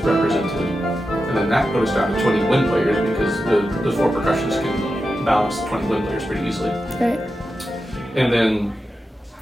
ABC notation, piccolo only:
X:1
M:2/4
L:1/16
Q:1/4=114
K:F
V:1 name="Piccolo"
e'3 d'3 f'2 | e'2 d'2 c'2 g'2 | a'3 f'3 a'2 | g'2 f'2 e'2 d'2 |
e'3 c'3 d'2 | c'3 b a3 g | f8- | f4 z4 |]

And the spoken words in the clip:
represented. And then that put us down to 20 wind players because the, the four percussions can balance 20 wind players pretty easily. Right. And then